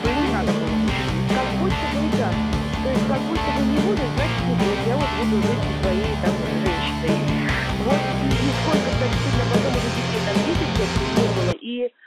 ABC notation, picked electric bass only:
X:1
M:4/4
L:1/8
Q:1/4=146
K:Dm
V:1 name="Picked electric bass" clef=bass
D,,2 D, D,, C,, C,, C,, C,, | D,,2 A,,, D,, D,, D,, C,, D, | D,,2 D, D, B,,, =B,,, C,, C,, | D,,2 A,,, D,, D,, D,, C,, D, |
D,,2 D, D, C,, C,, C,, C,, | B,,,2 F,, B,,, B,,, B,,, E,,, F,,, | F,,, F,,, F,,, F,,, F,, F,,, B,,,2 |]